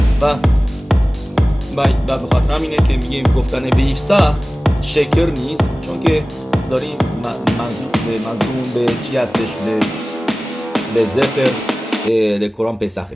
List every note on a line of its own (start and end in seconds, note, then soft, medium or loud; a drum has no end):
0.00 1.82 G1 medium
0.09 closed hi-hat soft
0.21 open hi-hat loud
0.32 closed hi-hat soft
0.44 kick loud
0.44 closed hi-hat medium
0.56 closed hi-hat soft
0.68 open hi-hat loud
0.79 closed hi-hat soft
0.91 kick loud
0.91 closed hi-hat medium
1.03 closed hi-hat soft
1.14 open hi-hat loud
1.26 closed hi-hat soft
1.38 kick loud
1.38 closed hi-hat medium
1.50 closed hi-hat soft
1.61 open hi-hat loud
1.73 closed hi-hat soft
1.85 3.70 E2 medium
1.85 kick loud
1.85 closed hi-hat medium
1.96 closed hi-hat soft
2.08 open hi-hat loud
2.20 closed hi-hat soft
2.31 kick loud
2.31 closed hi-hat medium
2.43 closed hi-hat soft
2.55 open hi-hat loud
2.67 closed hi-hat soft
2.78 kick loud
2.78 closed hi-hat medium
2.90 closed hi-hat soft
3.02 open hi-hat loud
3.13 closed hi-hat soft
3.25 kick loud
3.25 closed hi-hat medium
3.37 closed hi-hat soft
3.49 open hi-hat loud
3.60 closed hi-hat soft
3.72 5.57 D2 medium
3.72 kick loud
3.72 closed hi-hat medium
3.84 closed hi-hat soft
3.95 open hi-hat loud
4.07 closed hi-hat soft
4.19 kick loud
4.19 closed hi-hat medium
4.31 closed hi-hat soft
4.42 open hi-hat loud
4.54 closed hi-hat soft
4.66 kick loud
4.66 closed hi-hat medium
4.78 closed hi-hat soft
4.89 open hi-hat loud
5.01 closed hi-hat soft
5.13 kick loud
5.13 closed hi-hat medium
5.24 closed hi-hat soft
5.36 open hi-hat loud
5.48 closed hi-hat soft
5.60 7.45 C2 medium
5.60 kick loud
5.60 closed hi-hat medium
5.71 closed hi-hat soft
5.83 open hi-hat loud
5.95 closed hi-hat soft
6.06 kick loud
6.06 closed hi-hat medium
6.18 closed hi-hat soft
6.30 open hi-hat loud
6.42 closed hi-hat soft
6.53 kick loud
6.53 closed hi-hat medium
6.65 closed hi-hat soft
6.77 open hi-hat loud
6.89 closed hi-hat soft
7.00 kick loud
7.00 closed hi-hat medium
7.12 closed hi-hat soft
7.24 open hi-hat loud
7.36 closed hi-hat soft
7.47 9.32 G1 medium
7.47 kick loud
7.47 snare soft
7.47 closed hi-hat medium
7.59 closed hi-hat soft
7.71 open hi-hat loud
7.82 closed hi-hat soft
7.94 kick loud
7.94 snare medium
7.94 closed hi-hat medium
8.06 closed hi-hat soft
8.17 open hi-hat loud
8.29 closed hi-hat soft
8.41 kick loud
8.41 snare medium
8.41 closed hi-hat medium
8.53 closed hi-hat soft
8.64 open hi-hat loud
8.76 closed hi-hat soft
8.88 kick loud
8.88 snare medium
8.88 closed hi-hat medium
8.99 closed hi-hat soft
9.11 open hi-hat loud
9.23 closed hi-hat soft
9.35 11.20 E2 medium
9.35 kick loud
9.35 snare medium
9.35 closed hi-hat medium
9.46 closed hi-hat soft
9.58 open hi-hat loud
9.70 closed hi-hat soft
9.81 kick loud
9.81 snare medium
9.81 closed hi-hat medium
9.93 closed hi-hat soft
10.05 open hi-hat loud
10.17 closed hi-hat soft
10.28 kick loud
10.28 snare medium
10.28 closed hi-hat medium
10.40 closed hi-hat soft
10.52 open hi-hat loud
10.63 closed hi-hat soft
10.75 kick loud
10.75 snare medium
10.75 closed hi-hat medium
10.87 closed hi-hat soft
10.99 open hi-hat loud
11.10 closed hi-hat soft
11.22 12.08 D2 medium
11.22 kick loud
11.22 snare medium
11.22 closed hi-hat medium
11.34 closed hi-hat soft
11.46 snare medium
11.46 open hi-hat loud
11.57 closed hi-hat soft
11.69 kick loud
11.69 snare medium
11.69 closed hi-hat medium
11.81 closed hi-hat soft
11.93 snare medium
11.93 open hi-hat loud
12.04 closed hi-hat soft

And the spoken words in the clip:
و و به خاطر همینه که میگیم گفتن ویفسخ شکر نیست چون که داریم به منظورمون به چی هستش؟ به به ذخر قرآن پسخه.